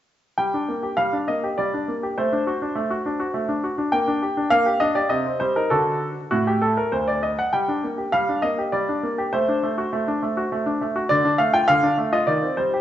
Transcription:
0.38 0.53 G3 soft
0.38 0.94 G5 medium
0.54 0.69 D4 soft
0.69 0.84 A#3 soft
0.83 0.99 G4 soft
0.97 1.12 G3 soft
0.97 1.15 F5 medium
1.13 1.29 D4 soft
1.28 1.44 A#3 soft
1.28 1.46 D#5 medium
1.44 1.59 G4 soft
1.58 1.73 G3 soft
1.58 1.94 D5 soft
1.74 1.89 D4 soft
1.88 2.04 A#3 soft
2.03 2.18 G4 soft
2.18 2.32 A3 soft
2.18 3.60 C5 medium
2.32 2.48 D4 soft
2.47 2.63 F#4 soft
2.62 2.77 D4 soft
2.75 2.90 A3 soft
2.90 3.06 F#4 soft
3.06 3.21 D4 soft
3.20 3.36 F#4 soft
3.34 3.49 A3 soft
3.48 3.64 D4 soft
3.64 3.79 F#4 soft
3.78 3.93 D4 soft
3.92 4.07 A#3 medium
3.92 4.47 G5 medium
4.08 4.23 D4 soft
4.22 4.38 G4 soft
4.37 4.52 D4 soft
4.50 4.66 A#3 medium
4.50 4.80 F5 medium
4.66 4.82 G4 soft
4.80 4.97 D4 soft
4.80 4.95 D#5 medium
4.95 5.10 G4 soft
4.95 5.10 D5 medium
5.09 5.25 C3 soft
5.09 5.37 D#5 medium
5.26 5.41 C4 soft
5.40 5.56 G3 soft
5.40 5.55 C5 medium
5.56 5.71 D#4 soft
5.56 5.71 A#4 medium
5.70 6.13 D3 soft
5.70 6.20 D4 soft
5.70 6.20 F#4 soft
5.70 6.07 A4 medium
6.31 6.74 A2 medium
6.31 6.46 F#4 medium
6.47 6.62 G4 medium
6.62 6.77 A4 medium
6.77 6.92 A#4 medium
6.92 7.35 D2 soft
6.92 7.07 C5 medium
7.08 7.23 D5 medium
7.23 7.38 D#5 medium
7.39 7.54 F#5 medium
7.53 7.68 G3 soft
7.53 7.89 G5 medium
7.68 7.84 D4 soft
7.84 7.99 A#3 soft
7.98 8.14 G4 soft
8.12 8.28 G3 soft
8.12 8.43 F5 medium
8.29 8.44 D4 soft
8.42 8.59 A#3 soft
8.42 8.61 D#5 medium
8.58 8.74 G4 soft
8.72 8.88 G3 soft
8.72 9.29 D5 medium
8.89 9.04 D4 soft
9.03 9.19 A#3 soft
9.18 9.33 G4 soft
9.33 9.48 A3 soft
9.33 10.81 C5 medium
9.48 9.64 D4 soft
9.63 9.79 A3 soft
9.78 9.94 F#4 soft
9.93 10.07 A3 soft
10.08 10.23 D4 soft
10.23 10.38 A3 soft
10.37 10.53 F#4 soft
10.52 10.66 A3 soft
10.66 10.82 D4 soft
10.81 10.97 A3 soft
10.96 11.10 F#4 soft
11.09 11.25 D3 medium
11.09 11.36 D5 medium
11.25 11.40 D4 soft
11.38 11.55 A3 soft
11.38 11.54 F5 medium
11.54 11.69 F4 soft
11.54 11.69 G5 medium
11.68 11.83 D3 medium
11.68 11.95 F5 medium
11.83 11.99 D4 soft
11.98 12.14 A3 soft
12.13 12.28 F4 soft
12.13 12.28 D#5 medium
12.27 12.43 D#3 soft
12.27 12.59 D5 medium
12.43 12.60 C4 soft
12.57 12.75 G3 soft
12.57 12.77 C5 medium
12.74 12.81 G4 soft

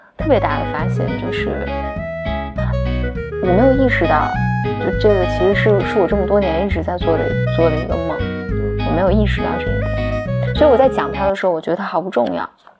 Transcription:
0.20 0.67 G#1 medium
0.20 0.27 D#5 medium
0.35 0.66 C#5 medium
0.50 0.70 B3 medium
0.50 0.70 D#4 soft
0.50 0.70 G#4 medium
0.64 0.79 B4 medium
0.79 1.02 B1 medium
0.79 0.93 A#4 medium
0.96 1.08 G#4 medium
1.07 1.32 G#1 medium
1.07 1.29 B3 medium
1.07 1.29 D#4 soft
1.07 1.29 A#4 medium
1.07 1.16 B4 medium
1.25 1.55 G#4 medium
1.37 1.85 C#2 medium
1.54 1.71 B4 medium
1.66 1.88 C#4 medium
1.66 1.88 E4 medium
1.66 1.88 G#4 medium
1.66 1.82 C#5 medium
1.83 2.00 D#5 medium
1.96 2.20 E2 medium
1.96 2.42 E5 medium
2.25 2.50 C#2 medium
2.25 2.47 C#4 medium
2.25 2.47 E4 medium
2.25 2.47 G#4 medium
2.56 3.03 B1 medium
2.56 2.64 D#5 medium
2.72 2.99 C#5 medium
2.85 3.07 B3 medium
2.85 3.07 D#4 medium
2.85 3.07 F#4 medium
3.03 3.09 B4 medium
3.15 3.39 D#2 medium
3.15 3.30 A#4 medium
3.31 3.45 G#4 medium
3.44 3.69 B1 medium
3.44 3.66 B3 medium
3.44 3.66 D#4 medium
3.44 3.66 F#4 medium
3.44 3.60 B4 medium
3.61 3.91 B4 medium
3.74 4.22 G#1 medium
3.90 4.04 C#5 medium
4.03 4.25 B3 medium
4.03 4.25 D#4 medium
4.03 4.25 G#4 medium
4.03 4.21 D#5 medium
4.20 4.37 F#5 loud
4.34 4.58 B1 loud
4.34 4.64 G#5 medium
4.64 4.87 G#1 medium
4.64 4.85 B3 medium
4.64 4.85 D#4 medium
4.64 4.71 G#4 medium
4.64 4.85 G#4 medium
4.80 5.07 B4 medium
4.93 5.40 G#1 medium
5.09 5.36 D#5 medium
5.22 5.43 B3 medium
5.22 5.43 D#4 medium
5.22 5.44 G#4 medium
5.39 5.54 D#5 medium
5.52 5.76 B1 medium
5.52 5.72 C#5 medium
5.73 5.82 B4 medium
5.80 6.06 D#2 medium
5.80 6.02 B3 medium
5.80 6.02 D#4 medium
5.80 6.02 G#4 medium
5.80 6.10 A#4 medium
6.11 6.59 C#2 medium
6.11 6.40 G#4 medium
6.42 6.62 C#4 medium
6.42 6.62 E4 medium
6.42 6.63 G#4 medium
6.70 6.94 E2 medium
7.00 7.24 G#1 medium
7.00 7.22 C#4 medium
7.00 7.22 E4 medium
7.00 7.22 G#4 medium
7.00 7.18 G#4 medium
7.17 7.46 B4 medium
7.30 7.77 B1 medium
7.47 7.74 D#5 loud
7.60 7.81 B3 medium
7.60 7.81 D#4 medium
7.60 7.81 F#4 medium
7.76 7.83 D#5 medium
7.89 8.13 D#2 medium
7.89 8.12 C#5 medium
8.11 8.23 B4 medium
8.19 8.43 F#2 medium
8.19 8.40 B3 medium
8.19 8.40 D#4 medium
8.19 8.40 F#4 medium
8.19 8.53 A#4 medium
8.49 8.96 G#1 medium
8.49 8.80 G#4 medium
8.79 8.99 B3 medium
8.79 9.00 D#4 medium
8.79 9.00 G#4 medium
9.07 9.31 B1 medium
9.37 9.61 D#2 medium
9.37 9.58 B3 medium
9.37 9.58 D#4 medium
9.37 9.54 G#4 medium
9.37 9.59 G#4 medium
9.52 9.83 B4 medium
9.66 10.14 G#1 medium
9.82 10.11 D#5 loud
9.97 10.18 B3 medium
9.97 10.18 D#4 medium
9.97 10.18 F#4 medium
10.11 10.25 D#5 medium
10.26 10.50 B1 medium
10.26 10.45 C#5 medium
10.47 10.51 B4 medium
10.55 10.80 D#2 medium
10.55 10.77 B3 medium
10.55 10.77 D#4 medium
10.55 10.77 G#4 medium
10.55 10.88 A#4 medium
10.84 11.30 C#2 medium
10.84 11.16 G#4 medium
11.14 11.30 C#4 medium
11.14 11.30 E4 medium
11.14 11.30 G#4 medium

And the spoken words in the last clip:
特别大的发现，就是我没有意识到，就这个其实是是我这么多年一直在做的做的一个梦，嗯我没有意识到这一点，所以我在讲它的时候，我觉得它毫不重要，